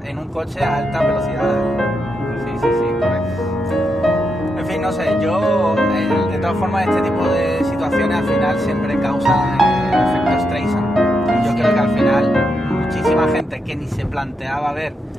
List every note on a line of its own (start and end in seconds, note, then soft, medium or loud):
0.59 1.74 C#2 soft
0.59 1.02 F5 medium
1.00 1.64 C#3 soft
1.00 1.40 D#5 medium
1.40 1.76 G#3 soft
1.40 1.76 F4 soft
1.40 1.79 C#5 soft
1.78 2.98 A#1 soft
1.78 2.62 C5 soft
2.20 2.87 C#3 soft
2.63 2.99 A#3 soft
2.63 2.99 F4 soft
2.63 3.02 A#4 medium
3.02 5.05 F#2 soft
3.02 3.71 D#5 medium
3.38 3.92 A#3 soft
3.71 4.26 D#3 soft
3.71 4.05 C#5 medium
4.03 4.39 F3 soft
4.03 5.05 D#5 medium
4.39 4.95 D#3 soft
4.73 5.08 A#3 soft
5.06 6.08 G#2 soft
5.06 5.42 D#5 medium
5.42 5.98 G#3 soft
5.42 5.77 C#5 medium
5.77 6.08 C4 soft
5.77 6.08 D#4 soft
5.77 6.11 C5 medium
6.10 7.21 F#2 soft
6.10 6.86 A#4 medium
6.47 7.10 G#3 soft
6.86 7.22 C4 soft
6.86 7.22 D#4 soft
6.86 7.25 G#4 medium
7.19 9.20 F2 soft
7.24 7.95 C#5 medium
7.60 8.14 C#4 soft
7.92 8.47 G#3 soft
7.92 8.27 C5 medium
8.27 8.61 A#3 soft
8.27 9.26 C#5 medium
8.61 9.13 G#3 soft
8.93 9.27 C#4 soft
9.25 10.25 C2 soft
9.25 9.59 A#5 medium
9.60 10.14 F#3 soft
9.60 9.93 G#5 medium
9.92 10.24 C4 soft
9.92 10.25 D#4 soft
9.92 10.27 F#5 medium
10.26 11.27 F2 soft
10.26 10.96 F5 medium
10.63 11.17 G#3 soft
10.96 11.27 C4 soft
10.96 11.27 F4 soft
10.96 11.30 D#5 medium
11.28 12.32 A#2 soft
11.28 11.64 F5 medium
11.63 12.21 G#3 soft
11.63 11.99 D#5 medium
11.99 12.32 C#4 soft
11.99 12.32 F4 soft
11.99 12.35 C#5 medium
12.34 13.38 D#2 soft
12.34 13.05 C5 medium
12.70 13.27 F#3 soft
13.04 13.38 A#3 soft
13.04 13.38 D#4 soft
13.04 13.41 A#4 medium